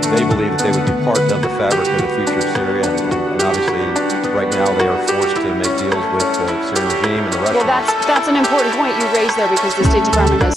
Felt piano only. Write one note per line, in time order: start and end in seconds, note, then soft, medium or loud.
0.00 0.03 A3 medium
0.00 0.30 A3 medium
0.00 0.59 B3 medium
0.00 0.89 D4 medium
0.00 0.90 F#4 medium
0.00 0.31 A4 loud
0.31 0.47 A4 medium
0.59 0.75 B3 medium
0.87 1.14 B3 medium
1.16 1.31 B4 medium
1.44 1.70 F#4 medium
1.72 1.98 G4 loud
1.99 2.15 F#4 medium
2.27 2.43 D4 medium
2.55 2.71 B3 medium
2.83 3.10 D4 medium
3.11 3.27 F#4 medium
3.39 3.55 G4 loud
3.68 3.94 F#4 medium
3.96 4.22 D4 medium
4.24 4.51 B3 medium
4.52 4.68 B4 medium
4.80 5.07 F#4 loud
5.09 5.35 G4 loud
5.36 5.52 E4 medium
5.65 5.80 C#4 medium
5.92 6.08 A3 medium
6.20 6.47 C#4 medium
6.48 6.64 E4 medium
6.76 6.92 G4 loud
7.04 7.31 E4 medium
7.32 7.59 C#4 medium
7.60 7.87 A3 medium
7.88 8.04 A4 loud
8.16 8.43 E4 loud
8.44 8.71 G4 loud
8.72 8.88 E4 medium
9.00 9.16 C#4 medium
9.29 9.44 A3 medium
9.57 9.83 C#4 medium
9.85 10.11 A3 medium
10.13 10.29 A4 loud
10.41 10.54 D4 loud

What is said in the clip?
they believe that they would be part of the fabric of the future of Syria, and, and, and obviously, right now they are forced to make deals with the Syrian regime and the Russians. Well, that's that's an important point you raised there because the State Department has